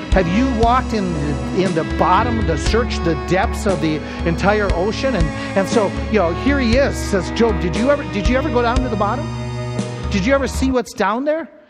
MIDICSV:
0, 0, Header, 1, 6, 480
1, 0, Start_track
1, 0, Key_signature, 5, "major"
1, 0, Tempo, 1016949
1, 1256, Time_signature, 4, 2, 24, 8
1, 5068, End_track
2, 0, Start_track
2, 0, Title_t, "Analog synth pad"
2, 0, Program_c, 0, 89
2, 0, Note_on_c, 0, 73, 77
2, 0, Note_on_c, 0, 83, 69
2, 0, Note_on_c, 0, 88, 81
2, 1237, Note_off_c, 0, 83, 0
2, 1238, Note_off_c, 0, 73, 0
2, 1244, Note_off_c, 0, 88, 0
2, 1251, Note_on_c, 0, 80, 70
2, 1254, Note_on_c, 0, 85, 81
2, 1255, Note_on_c, 0, 57, 72
2, 3155, Note_off_c, 0, 80, 0
2, 3156, Note_off_c, 0, 85, 0
2, 3157, Note_off_c, 0, 57, 0
2, 3182, Note_on_c, 0, 87, 90
2, 3184, Note_on_c, 0, 82, 73
2, 3188, Note_on_c, 0, 75, 76
2, 5068, Note_off_c, 0, 75, 0
2, 5068, Note_off_c, 0, 82, 0
2, 5068, Note_off_c, 0, 87, 0
2, 5068, End_track
3, 0, Start_track
3, 0, Title_t, "Grand piano"
3, 0, Program_c, 1, 0
3, 0, Control_c, 1, 64, 127
3, 0, Note_on_c, 1, 49, 64
3, 0, Note_on_c, 1, 52, 59
3, 0, Note_on_c, 1, 59, 49
3, 0, Note_on_c, 1, 61, 52
3, 56, Note_off_c, 1, 59, 0
3, 56, Note_on_c, 1, 59, 47
3, 58, Note_off_c, 1, 61, 0
3, 58, Note_on_c, 1, 61, 39
3, 60, Note_on_c, 1, 64, 52
3, 522, Note_off_c, 1, 59, 0
3, 523, Note_off_c, 1, 61, 0
3, 524, Note_off_c, 1, 64, 0
3, 540, Note_on_c, 1, 59, 47
3, 541, Note_on_c, 1, 61, 48
3, 543, Note_on_c, 1, 64, 53
3, 998, Note_off_c, 1, 49, 0
3, 1004, Note_off_c, 1, 59, 0
3, 1004, Note_off_c, 1, 61, 0
3, 1005, Note_off_c, 1, 64, 0
3, 1020, Note_on_c, 1, 49, 64
3, 1251, Note_off_c, 1, 49, 0
3, 1258, Note_on_c, 1, 57, 70
3, 1262, Control_c, 1, 64, 0
3, 1265, Note_off_c, 1, 52, 0
3, 1351, Control_c, 1, 64, 127
3, 1736, Note_on_c, 1, 68, 49
3, 1739, Note_on_c, 1, 69, 46
3, 1739, Note_on_c, 1, 73, 59
3, 2202, Note_off_c, 1, 68, 0
3, 2203, Note_off_c, 1, 69, 0
3, 2203, Note_off_c, 1, 73, 0
3, 2216, Note_on_c, 1, 68, 50
3, 2218, Note_on_c, 1, 69, 50
3, 2219, Note_on_c, 1, 73, 57
3, 2682, Note_off_c, 1, 68, 0
3, 2683, Note_off_c, 1, 69, 0
3, 2683, Note_off_c, 1, 73, 0
3, 2692, Note_on_c, 1, 68, 47
3, 2696, Note_on_c, 1, 69, 44
3, 2696, Note_on_c, 1, 73, 52
3, 3158, Note_off_c, 1, 57, 0
3, 3160, Note_off_c, 1, 68, 0
3, 3161, Note_off_c, 1, 69, 0
3, 3162, Note_off_c, 1, 73, 0
3, 3174, Note_on_c, 1, 47, 68
3, 3182, Control_c, 1, 64, 0
3, 3252, Control_c, 1, 64, 127
3, 3654, Note_on_c, 1, 70, 51
3, 3656, Note_on_c, 1, 71, 45
3, 3659, Note_on_c, 1, 75, 55
3, 4120, Note_off_c, 1, 70, 0
3, 4122, Note_off_c, 1, 71, 0
3, 4123, Note_off_c, 1, 75, 0
3, 4134, Note_on_c, 1, 70, 54
3, 4137, Note_on_c, 1, 66, 45
3, 4138, Note_on_c, 1, 75, 59
3, 4600, Note_off_c, 1, 70, 0
3, 4602, Note_off_c, 1, 66, 0
3, 4602, Note_off_c, 1, 75, 0
3, 4609, Note_on_c, 1, 70, 49
3, 4611, Note_on_c, 1, 71, 42
3, 4613, Note_on_c, 1, 75, 49
3, 5068, Note_off_c, 1, 47, 0
3, 5068, Note_off_c, 1, 70, 0
3, 5068, Note_off_c, 1, 71, 0
3, 5068, Note_off_c, 1, 75, 0
3, 5068, End_track
4, 0, Start_track
4, 0, Title_t, "Cello"
4, 0, Program_c, 2, 42
4, 52, Note_on_c, 2, 61, 100
4, 293, Note_on_c, 2, 59, 95
4, 300, Note_off_c, 2, 61, 0
4, 773, Note_on_c, 2, 64, 107
4, 780, Note_off_c, 2, 59, 0
4, 1251, Note_on_c, 2, 66, 104
4, 1258, Note_off_c, 2, 64, 0
4, 1370, Note_off_c, 2, 66, 0
4, 1373, Note_on_c, 2, 66, 109
4, 1716, Note_off_c, 2, 66, 0
4, 1735, Note_on_c, 2, 57, 90
4, 1854, Note_on_c, 2, 59, 94
4, 1861, Note_off_c, 2, 57, 0
4, 2217, Note_on_c, 2, 61, 103
4, 2224, Note_off_c, 2, 59, 0
4, 2931, Note_off_c, 2, 61, 0
4, 2934, Note_on_c, 2, 66, 99
4, 3174, Note_on_c, 2, 64, 97
4, 3182, Note_off_c, 2, 66, 0
4, 3408, Note_off_c, 2, 64, 0
4, 3411, Note_on_c, 2, 64, 84
4, 3636, Note_off_c, 2, 64, 0
4, 3656, Note_on_c, 2, 63, 87
4, 4135, Note_on_c, 2, 58, 74
4, 4142, Note_off_c, 2, 63, 0
4, 4615, Note_off_c, 2, 58, 0
4, 5068, End_track
5, 0, Start_track
5, 0, Title_t, "Cello section"
5, 0, Program_c, 3, 48
5, 57, Note_on_c, 3, 37, 101
5, 280, Note_off_c, 3, 37, 0
5, 296, Note_on_c, 3, 37, 99
5, 997, Note_off_c, 3, 37, 0
5, 1013, Note_on_c, 3, 42, 78
5, 1237, Note_off_c, 3, 42, 0
5, 1256, Note_on_c, 3, 45, 116
5, 1957, Note_off_c, 3, 45, 0
5, 1972, Note_on_c, 3, 45, 82
5, 2197, Note_off_c, 3, 45, 0
5, 2218, Note_on_c, 3, 45, 95
5, 2918, Note_off_c, 3, 45, 0
5, 2934, Note_on_c, 3, 45, 82
5, 3158, Note_off_c, 3, 45, 0
5, 3173, Note_on_c, 3, 47, 107
5, 3876, Note_off_c, 3, 47, 0
5, 3896, Note_on_c, 3, 47, 92
5, 4119, Note_off_c, 3, 47, 0
5, 4133, Note_on_c, 3, 47, 90
5, 4836, Note_off_c, 3, 47, 0
5, 4856, Note_on_c, 3, 40, 82
5, 5068, Note_off_c, 3, 40, 0
5, 5068, End_track
6, 0, Start_track
6, 0, Title_t, "Drums"
6, 57, Note_on_c, 9, 36, 86
6, 58, Note_on_c, 9, 43, 63
6, 104, Note_off_c, 9, 36, 0
6, 105, Note_off_c, 9, 43, 0
6, 297, Note_on_c, 9, 36, 99
6, 297, Note_on_c, 9, 43, 65
6, 344, Note_off_c, 9, 36, 0
6, 344, Note_off_c, 9, 43, 0
6, 783, Note_on_c, 9, 38, 109
6, 830, Note_off_c, 9, 38, 0
6, 899, Note_on_c, 9, 43, 68
6, 946, Note_off_c, 9, 43, 0
6, 1140, Note_on_c, 9, 43, 60
6, 1187, Note_off_c, 9, 43, 0
6, 1256, Note_on_c, 9, 43, 106
6, 1258, Note_on_c, 9, 36, 116
6, 1303, Note_off_c, 9, 43, 0
6, 1305, Note_off_c, 9, 36, 0
6, 1621, Note_on_c, 9, 43, 63
6, 1668, Note_off_c, 9, 43, 0
6, 1742, Note_on_c, 9, 38, 102
6, 1789, Note_off_c, 9, 38, 0
6, 1979, Note_on_c, 9, 43, 64
6, 2026, Note_off_c, 9, 43, 0
6, 2216, Note_on_c, 9, 36, 102
6, 2218, Note_on_c, 9, 43, 65
6, 2264, Note_off_c, 9, 36, 0
6, 2265, Note_off_c, 9, 43, 0
6, 2457, Note_on_c, 9, 36, 88
6, 2504, Note_off_c, 9, 36, 0
6, 2701, Note_on_c, 9, 38, 110
6, 2748, Note_off_c, 9, 38, 0
6, 2816, Note_on_c, 9, 43, 70
6, 2863, Note_off_c, 9, 43, 0
6, 3057, Note_on_c, 9, 43, 60
6, 3104, Note_off_c, 9, 43, 0
6, 3175, Note_on_c, 9, 43, 102
6, 3176, Note_on_c, 9, 36, 109
6, 3222, Note_off_c, 9, 43, 0
6, 3223, Note_off_c, 9, 36, 0
6, 3536, Note_on_c, 9, 43, 62
6, 3583, Note_off_c, 9, 43, 0
6, 3660, Note_on_c, 9, 38, 102
6, 3707, Note_off_c, 9, 38, 0
6, 3896, Note_on_c, 9, 36, 81
6, 3898, Note_on_c, 9, 43, 64
6, 3943, Note_off_c, 9, 36, 0
6, 3945, Note_off_c, 9, 43, 0
6, 4136, Note_on_c, 9, 36, 99
6, 4137, Note_on_c, 9, 43, 58
6, 4183, Note_off_c, 9, 36, 0
6, 4184, Note_off_c, 9, 43, 0
6, 4620, Note_on_c, 9, 38, 112
6, 4667, Note_off_c, 9, 38, 0
6, 4737, Note_on_c, 9, 43, 72
6, 4784, Note_off_c, 9, 43, 0
6, 4976, Note_on_c, 9, 43, 62
6, 5024, Note_off_c, 9, 43, 0
6, 5068, End_track
0, 0, End_of_file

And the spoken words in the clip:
Have you walked in the, in the bottom, the search the depths of the entire ocean? And, and so, you know, here he is, says Job, did you ever, did you ever go down to the bottom? Did you ever see what's down there?